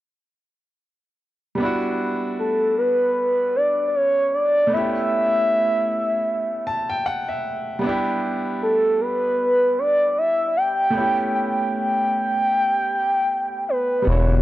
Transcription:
1.55 grand piano G3 B3
1.60 grand piano D4 E4
1.65 grand piano F#4
2.39 soft synth lead A4
2.78 soft synth lead B4
3.56 soft synth lead D5
3.95 soft synth lead C#5
4.34 soft synth lead D5
4.67 grand piano A3 B3
4.72 grand piano C#4 E4, soft synth lead E5
4.77 grand piano G4
6.67 grand piano A5
6.90 grand piano G5
7.06 grand piano F#5
7.29 grand piano E5
7.79 grand piano G3 B3
7.84 grand piano D4 E4
7.89 grand piano G4
8.62 soft synth lead A4
9.01 soft synth lead B4
9.79 soft synth lead D5
10.18 soft synth lead E5
10.57 soft synth lead G5
10.90 grand piano A3 B3
10.95 grand piano C#4 E4
11.00 grand piano G4
11.35 soft synth lead G5
13.69 soft synth lead B4
14.02 grand piano G3 B3
14.07 analog synth bass E1, ambient pad D3 G3 B3 E4, grand piano D4 E4, soft synth lead C#5
14.12 grand piano F#4

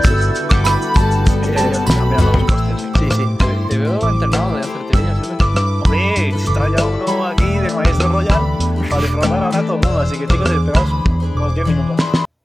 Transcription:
Already playing: glockenspiel G6
0.03 fingered electric bass G1, ambient pad B2 A3 F#4, steel-string acoustic guitar G3 B3 F#4, synth bell E6, kick, closed hi-hat, tambourine, shaker
0.08 steel-string acoustic guitar A4
0.21 shaker
0.35 closed hi-hat, tambourine, shaker
0.49 fingered electric bass G1, steel-string acoustic guitar G3 B3 F#4 A4, synth bell D6, kick, cross-stick, shaker
0.64 synth bell B5, cross-stick, closed hi-hat, tambourine, shaker
0.82 shaker
0.94 fingered electric bass G1, steel-string acoustic guitar G3 B3, synth bell A5, kick, closed hi-hat, tambourine, shaker
0.99 steel-string acoustic guitar F#4 A4
1.11 shaker
1.25 steel-string acoustic guitar G3 B3 F#4 A4, kick, closed hi-hat, shaker
1.43 shaker
1.56 steel-string acoustic guitar G3 B3 F#4 A4, synth bell A5, closed hi-hat, tambourine, shaker
1.74 shaker
1.86 fingered electric bass B1, synth bell B5, snare, tambourine
2.18 fingered electric bass G1, steel-string acoustic guitar G3 B3 F#4 A4, mid tom, tambourine
2.34 floor tom
2.47 fingered electric bass A1, steel-string acoustic guitar A3 E4 G4 C5, synth bell E6, kick, closed hi-hat
2.79 closed hi-hat
2.93 fingered electric bass A1, steel-string acoustic guitar E4 G4 C5, synth bell D6, kick, cross-stick
3.10 fingered electric bass A2, cross-stick, closed hi-hat
3.39 fingered electric bass G2, steel-string acoustic guitar A3 E4 G4 C5, synth bell C6, kick, cross-stick, closed hi-hat
3.71 fingered electric bass A2, closed hi-hat
3.85 steel-string acoustic guitar E4 G4 C5
4.01 fingered electric bass A1, synth bell D6, closed hi-hat
4.32 steel-string acoustic guitar A3 E4 G4, cross-stick, closed hi-hat
4.36 steel-string acoustic guitar C5
4.63 steel-string acoustic guitar A3 E4 G4, closed hi-hat
4.67 steel-string acoustic guitar C5
4.93 fingered electric bass G1, steel-string acoustic guitar G3 E4 A4 B4, synth bell E6, kick, closed hi-hat
5.23 closed hi-hat
5.39 fingered electric bass G1, steel-string acoustic guitar E4 A4 B4, synth bell D6, kick, cross-stick
5.54 fingered electric bass G2, cross-stick, closed hi-hat
5.85 fingered electric bass F#2, steel-string acoustic guitar E4 A4 B4, synth bell B5, kick, closed hi-hat
6.16 fingered electric bass G2, closed hi-hat
6.31 steel-string acoustic guitar A4 B4
6.35 steel-string acoustic guitar E4
6.46 fingered electric bass G1, synth bell D6, closed hi-hat
6.77 steel-string acoustic guitar G3 E4 A4 B4, cross-stick, closed hi-hat
7.07 steel-string acoustic guitar G3 E4 A4 B4, synth bell B5, closed hi-hat
7.38 fingered electric bass E1, steel-string acoustic guitar E3 A3 D4 G4, synth bell E6, kick, closed hi-hat
7.69 closed hi-hat
7.84 fingered electric bass E1, steel-string acoustic guitar A3 D4 G4, synth bell D6, kick, cross-stick
7.98 fingered electric bass E2, cross-stick, closed hi-hat
8.30 fingered electric bass D2, steel-string acoustic guitar E3 A3 D4, synth bell B5, kick, cross-stick, closed hi-hat
8.35 steel-string acoustic guitar G4
8.60 fingered electric bass E2, closed hi-hat
8.76 steel-string acoustic guitar A3 D4 G4
8.91 fingered electric bass E1, synth bell D6, closed hi-hat
9.21 steel-string acoustic guitar E3 A3 D4 G4, cross-stick, closed hi-hat
9.51 steel-string acoustic guitar E3 A3 D4, closed hi-hat
9.55 steel-string acoustic guitar G4
9.82 fingered electric bass E1, steel-string acoustic guitar E3 D4 G#4 C5, synth bell E6, kick, closed hi-hat
10.14 closed hi-hat
10.28 fingered electric bass E1, steel-string acoustic guitar D4 G#4 C5, synth bell D6, kick, cross-stick
10.44 fingered electric bass E2, cross-stick, closed hi-hat
10.74 fingered electric bass D2, steel-string acoustic guitar E3 D4 G#4 C5, synth bell B5, kick, cross-stick, closed hi-hat
11.06 fingered electric bass E2, kick
11.20 steel-string acoustic guitar D4 G#4 C5
11.35 fingered electric bass E1, synth bell D6
11.65 steel-string acoustic guitar E3 D4 G#4 C5
11.97 steel-string acoustic guitar E3 D4 G#4 C5, synth bell B5, glockenspiel C6, snare
12.14 snare

